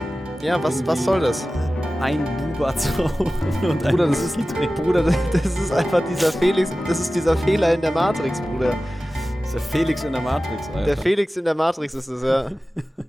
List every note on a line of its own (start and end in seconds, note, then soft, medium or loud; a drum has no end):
0.00 0.37 C2 medium
0.00 0.30 G3 medium
0.00 0.30 B3 medium
0.00 0.30 D4 medium
0.00 0.31 E4 medium
0.12 high conga soft
0.12 low conga medium
0.26 0.43 B3 loud
0.26 high conga soft
0.26 low agogo medium
0.40 1.06 F2 medium
0.40 0.54 D4 medium
0.40 high conga soft
0.40 low agogo medium
0.47 0.69 G3 medium
0.47 0.69 B3 medium
0.47 0.69 D4 medium
0.47 0.69 E4 medium
0.55 0.71 G4 loud
0.55 high conga medium
0.55 low agogo loud
0.69 0.83 G#4 loud
0.69 high conga soft
0.69 low agogo medium
0.83 0.98 G4 loud
0.83 high conga soft
0.97 1.11 F4 loud
0.97 high conga medium
0.97 low agogo loud
1.11 1.52 E2 medium
1.11 1.22 G#3 medium
1.11 1.22 C4 medium
1.11 1.28 D#4 loud
1.11 1.22 D#4 medium
1.11 1.22 G4 medium
1.11 high conga medium
1.25 1.36 G#3 medium
1.25 1.36 B3 medium
1.25 1.36 D4 medium
1.25 1.40 D4 medium
1.25 1.36 F#4 medium
1.25 high conga soft
1.25 low agogo loud
1.39 1.65 G#3 medium
1.39 1.65 B3 medium
1.39 1.57 C#4 medium
1.39 1.66 D4 medium
1.39 1.66 F#4 medium
1.39 high conga soft
1.39 low agogo medium
1.54 2.21 D#2 medium
1.54 1.68 A#3 medium
1.54 high conga medium
1.54 low timbale medium
1.69 1.85 B3 medium
1.69 high conga soft
1.75 1.81 G#3 medium
1.75 1.81 B3 medium
1.75 1.81 D4 medium
1.75 1.81 F#4 medium
1.83 2.08 G3 medium
1.83 2.09 A#3 medium
1.83 2.70 C4 medium
1.83 2.09 D4 medium
1.83 2.09 F4 medium
1.83 low agogo loud
1.99 high conga soft
2.12 high conga medium
2.12 low agogo medium
2.18 2.59 G3 medium
2.18 2.59 A#3 medium
2.18 2.59 D4 medium
2.18 2.59 F4 medium
2.26 2.66 A#1 medium
2.26 high conga soft
2.26 low conga medium
2.26 low agogo loud
2.41 high conga soft
2.54 high conga soft
2.54 low agogo medium
2.69 3.35 F#1 medium
2.69 high conga soft
2.69 low agogo medium
2.76 2.98 G3 medium
2.76 2.98 A#3 medium
2.76 2.98 D4 medium
2.76 2.98 F4 loud
2.83 high conga medium
2.83 low agogo loud
2.97 3.30 C#4 medium
2.97 high conga soft
2.97 low agogo medium
3.13 high conga soft
3.26 3.43 F#4 loud
3.26 high conga medium
3.26 low agogo loud
3.40 3.81 F#2 loud
3.40 3.51 A#3 medium
3.40 3.51 C4 medium
3.40 3.51 C#4 medium
3.40 3.58 D#4 loud
3.40 3.51 E4 medium
3.40 high conga medium
3.55 3.65 A#3 medium
3.55 3.65 C4 medium
3.55 3.66 C#4 medium
3.55 3.66 E4 medium
3.55 3.72 E4 loud
3.55 high conga soft
3.55 low agogo loud
3.69 3.95 A#3 medium
3.69 3.95 C4 medium
3.69 3.95 C#4 medium
3.69 3.95 E4 medium
3.69 3.86 F4 loud
3.69 high conga soft
3.69 low agogo medium
3.83 4.50 F2 medium
3.83 4.01 F#4 medium
3.83 high conga medium
3.98 4.16 G#4 loud
3.98 high conga soft
4.05 4.10 A#3 medium
4.05 4.10 C4 medium
4.05 4.10 C#4 medium
4.05 4.11 D#4 medium
4.12 4.37 A3 medium
4.12 4.37 C4 medium
4.12 4.38 D4 medium
4.12 4.38 G4 medium
4.12 4.27 A4 loud
4.12 high conga soft
4.12 low agogo loud
4.12 claves medium
4.27 4.43 C4 medium
4.27 high conga soft
4.41 4.55 F4 medium
4.41 high conga medium
4.41 low agogo loud
4.48 4.88 A3 medium
4.48 4.89 C4 medium
4.48 4.89 D4 medium
4.48 4.89 G4 medium
4.55 4.95 C2 medium
4.55 4.73 A4 loud
4.55 high conga soft
4.55 low conga medium
4.55 low agogo loud
4.55 claves medium
4.70 4.84 G4 loud
4.70 high conga soft
4.70 low conga medium
4.84 5.01 A4 loud
4.84 high conga soft
4.84 low agogo medium
4.98 5.65 A#1 medium
4.98 5.12 B4 loud
4.98 high conga soft
4.98 low agogo medium
5.05 5.27 A3 medium
5.05 5.27 C4 medium
5.05 5.27 D4 medium
5.05 5.27 G4 medium
5.13 5.29 C5 loud
5.13 high conga medium
5.13 low agogo loud
5.13 claves medium
5.27 5.41 A#4 loud
5.27 low agogo medium
5.42 5.58 C#4 medium
5.42 high conga soft
5.56 5.71 F4 loud
5.56 high conga medium
5.56 low agogo loud
5.56 claves medium
5.70 6.10 A1 loud
5.70 5.80 G#3 medium
5.70 5.81 C4 medium
5.70 5.81 C#4 medium
5.70 5.81 F4 loud
5.70 5.86 G#4 loud
5.70 high conga medium
5.84 5.95 G3 medium
5.84 5.95 B3 medium
5.84 5.95 C#4 medium
5.84 5.95 F#4 medium
5.84 5.98 G4 loud
5.84 high conga soft
5.84 low agogo loud
5.84 claves medium
5.98 6.24 G3 medium
5.98 6.24 B3 medium
5.98 6.24 C#4 medium
5.98 6.14 E4 loud
5.98 6.25 F#4 medium
5.98 high conga soft
5.98 low agogo medium
6.13 6.79 G#1 medium
6.13 6.28 C#4 loud
6.13 high conga medium
6.28 6.41 B3 medium
6.28 high conga soft
6.34 6.39 G3 medium
6.34 6.40 B3 medium
6.34 6.40 C#4 medium
6.34 6.40 F#4 medium
6.42 6.67 G3 medium
6.42 6.67 A#3 medium
6.42 6.50 C4 loud
6.42 6.68 C4 medium
6.42 6.68 D#4 loud
6.42 high conga soft
6.42 low agogo loud
6.42 claves medium
6.57 high conga soft
6.71 high conga medium
6.71 low agogo loud
6.77 7.18 G3 medium
6.77 7.18 A#3 medium
6.77 7.18 C4 medium
6.77 7.18 D#4 medium
6.84 7.25 D#2 loud
6.84 7.02 D#4 loud
6.84 high conga soft
6.84 low conga medium
6.84 low agogo loud
6.84 claves medium
7.00 7.30 F4 medium
7.00 high conga soft
7.00 low conga medium
7.14 high conga soft
7.14 low agogo medium
7.28 7.94 D2 medium
7.28 7.41 G4 loud
7.28 high conga soft
7.28 low agogo medium
7.35 7.57 G3 medium
7.35 7.57 A#3 medium
7.35 7.57 C4 medium
7.35 7.57 D#4 medium
7.42 7.82 D#4 loud
7.42 high conga medium
7.42 low agogo loud
7.42 claves medium
7.57 high conga soft
7.57 low agogo medium
7.72 high conga soft
7.85 8.26 D4 loud
7.85 high conga medium
7.85 low agogo loud
7.85 claves medium
7.99 8.40 G1 loud
7.99 8.09 F3 medium
7.99 8.10 A3 medium
7.99 8.10 C4 medium
7.99 8.10 E4 medium
7.99 high conga loud
8.14 8.24 F3 medium
8.14 8.24 A3 medium
8.14 8.25 B3 medium
8.14 8.25 D4 medium
8.14 high conga medium
8.14 low agogo loud
8.14 claves medium
8.28 8.53 F3 medium
8.28 8.53 A3 medium
8.28 8.54 B3 medium
8.28 8.54 F4 medium
8.28 high conga medium
8.28 low agogo medium
8.42 9.09 G1 medium
8.42 low conga medium
8.42 low timbale medium
8.58 low conga medium
8.64 8.69 F3 loud
8.64 8.69 A3 loud
8.64 8.70 B3 loud
8.64 8.70 D4 loud
8.72 high conga soft
8.72 low agogo loud
8.72 claves medium
8.88 high conga soft
9.00 high conga medium
9.00 low agogo medium
9.15 9.55 B1 medium
9.15 9.83 F#3 medium
9.15 9.83 A3 medium
9.15 9.84 B3 medium
9.15 high conga soft
9.15 low conga medium
9.15 low agogo loud
9.15 claves medium
9.30 high conga soft
9.30 low conga medium
9.43 9.57 C5 medium
9.43 high conga soft
9.43 low agogo medium
9.54 9.56 C#5 medium
9.58 10.25 B1 medium
9.58 9.72 D5 medium
9.58 high conga soft
9.58 low agogo medium
9.72 9.86 D#5 medium
9.72 high conga medium
9.72 low agogo loud
9.72 claves medium
9.85 10.41 F3 medium
9.85 10.41 A3 soft
9.85 10.42 D4 medium
9.85 10.01 D5 medium
9.85 high conga soft
9.85 low agogo medium
10.01 10.15 E5 medium
10.01 high conga soft
10.15 10.30 F5 medium
10.15 high conga medium
10.15 low agogo loud
10.15 claves medium
10.30 10.57 E2 medium
10.30 10.44 G5 medium
10.30 high conga medium
10.43 10.85 F#3 medium
10.43 10.85 G#3 medium
10.43 10.85 D4 medium
10.43 10.98 G#5 medium
10.43 high conga soft
10.43 low agogo loud
10.43 claves medium
10.58 10.72 B1 medium
10.58 high conga soft
10.58 low agogo medium
10.73 11.03 A1 medium
10.73 high conga medium
10.73 low timbale medium
10.88 high conga soft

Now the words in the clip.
Ja, was, was soll das? ein Buba zu rauchen und Bruder, ein das ist, trinken. Bruder, das ist einfach dieser Felix, das ist dieser Fehler in der Matrix, Bruder. Dieser Felix in der Matrix, Alter. Der Felix in der Matrix ist es, ja.